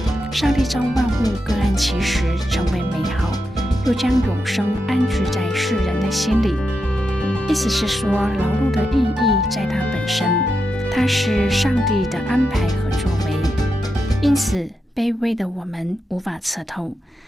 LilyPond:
<<
  \new Staff \with { instrumentName = "Mandolin" } { \time 4/4 \key g \mixolydian \tempo 4 = 115 e''8. d''8. g''8 f''8 e''8 g''16 f''8. | e''8 d''4 c''4. r4 | r4. d''8 g''8 f''16 e''16 d''8. r16 | r4. d''8. g''16 e''16 f''16 g''8. r16 |
r4. a''8 r4. a''8 | r4. d''8 g''8 a''16 b''8. r8 | r4. d''8 g''8 f''16 e''16 d''8. r16 | }
  \new Staff \with { instrumentName = "Cavaquinho" } { \time 4/4 \key g \mixolydian <d' c'' d'' fis''>16 <c'' d'' fis''>16 r16 <c'' d'' fis''>16 <d' c'' d'' fis''>16 <c'' d'' fis''>16 <d' c'' d'' fis''>16 <c'' d'' fis''>16 <f' g' b' d''>16 <g' b' d''>16 r16 <g' b' d''>8 <g' b' d''>16 <f' g' b' d''>8 | <g' b' c'' e''>16 <b' c'' e''>16 r16 <b' c'' e''>16 <g' b' c'' e''>16 <b' c'' e''>16 <g' b' c'' e''>16 <b' c'' e''>16 <g' b' c'' e''>16 <b' c'' e''>16 r16 <b' c'' e''>8 <b' c'' e''>16 <g' b' c'' e''>8 | <d' g' b' d''>16 <g' b' d''>16 r16 <g' b' d''>16 <d' g' b' d''>16 <g' b' d''>16 <d' g' b' d''>16 <g' b' d''>16 <d' g' b' d''>16 <g' b' d''>16 r16 <g' b' d''>8 <g' b' d''>16 <d' g' b' d''>8 | <d' g' c'' d''>16 <g' c'' d''>16 r16 <g' c'' d''>16 <d' g' c'' d''>16 <g' c'' d''>16 <d' g' c'' d''>16 <g' c'' d''>16 <d' g' c'' d''>16 <g' c'' d''>16 r16 <g' c'' d''>8 <g' c'' d''>16 <d' g' c'' d''>8 |
<d' c'' d'' fis''>16 <c'' d'' fis''>16 r16 <c'' d'' fis''>16 <d' c'' d'' fis''>16 <c'' d'' fis''>16 <d' c'' d'' fis''>16 <c'' d'' fis''>16 <d' c'' d'' fis''>16 <c'' d'' fis''>16 r16 <c'' d'' fis''>8 <c'' d'' fis''>16 <d' c'' d'' fis''>8 | <d' g' b' d''>16 <g' b' d''>16 r16 <g' b' d''>16 <d' g' b' d''>16 <g' b' d''>16 <d' g' b' d''>16 <g' b' d''>16 <d' g' b' d''>16 <g' b' d''>16 r16 <g' b' d''>8 <g' b' d''>16 <d' g' b' d''>8 | <d' a' d'' g''>16 <a' d'' g''>16 r16 <a' d'' g''>16 <d' a' d'' g''>16 <a' d'' g''>16 <d' a' d'' g''>16 <a' d'' g''>16 <d' a' d'' g''>16 <a' d'' g''>16 r16 <a' d'' g''>8 <a' d'' g''>16 <d' a' d'' g''>8 | }
  \new Staff \with { instrumentName = "Clarinet" } { \time 4/4 \key g \mixolydian r1 | r1 | a'1 | g'1 |
a'4. r8 c''2 | b'2. b'4 | a'4 g'2~ g'8 r8 | }
  \new Staff \with { instrumentName = "Nylon-string guitar" } { \time 4/4 \key g \mixolydian << { <a c' fis'>8. <a c' fis'>8 <a c' fis'>8. <f b d'>8 r16 <f b d'>8 <f b d'>8 <g b e'>16~ | <g b e'>8. <g b e'>8 <g b e'>8. <g e'>8. <g b e'>8 <g b e'>8 <g b d'>16~ | <g b d'>8 <g b d'>8. <g b d'>8 <g b d'>16 <g b d'>16 r16 <g b d'>8 r16 <g b d'>8. | <g c' d'>8 <g c' d'>8 r16 <g c' d'>8 <g c' d'>16 <g c' d'>8 <g c' d'>8. <g c' d'>8. |
<a c' fis'>16 <a c' fis'>8 <a c' fis'>8. <a c' fis'>8 r16 <a c' fis'>8 <a c' fis'>8. <a c' fis'>16 r16 | <b d' g'>8 <b d' g'>8 r16 <b d' g'>8 <b d' g'>16 <b d' g'>8 <b d' g'>8. <b d' g'>8. | <a d' g'>8. <a d' g'>8 <a d' g'>8. <a d' g'>8. <a d' g'>8 <a d' g'>8. | } \\ { d4 a,4 g,4 d4 | c4 g,4 c4 g,4 | g,4 d4 g,4 d4 | c4 g,4 c4 g,4 |
d4 a,4 d4 a,4 | g4 d4 g4 d4 | g4 d4 g4 d4 | } >> }
  \new Staff \with { instrumentName = "Upright bass" } { \clef bass \time 4/4 \key g \mixolydian d,8. a,,16 d8. d,16 g,,8. d,16 b,,4 | c,8. g,16 c8. c,16 g,8. g,16 g,4 | g,4 g,8. d,16 g,4 d,4 | c,4 c,8. g,16 c,4 c,4 |
d,4 d,8. a,,16 d,4 a,,4 | g,,4 g,,8. d,16 g,,4 d,4 | g,,4 g,,8. d,16 g,,4 g,4 | }
  \new DrumStaff \with { instrumentName = "Drums" } \drummode { \time 4/4 <hh bd ss>16 hh16 <hh ss>16 <hh bd>16 <hh bd ss>8 hh16 <hh bd ss>16 <hh bd>16 <hh ss>16 hh16 <bd ss>16 <hh bd>16 ss16 hh16 <hh bd>16 | <hh bd ss>8 <hh ss>16 bd16 <hh bd ss>8 hh16 <bd ss>16 <hh bd>16 <hh ss>16 hh16 <hh bd ss>16 <hh bd>16 ss16 hh16 <hh bd>16 | r4 r4 r4 r4 | r4 r4 r4 r4 |
r4 r4 r4 r4 | r4 r4 r4 r4 | <hh bd ss>16 <hh ss>16 hh16 <hh bd ss>16 <hh bd>16 ss16 hh16 <bd ss>16 <hh bd ss>8 <hh ss>16 <hh bd>16 <hh bd ss>8 <hh ss>16 bd16 | }
>>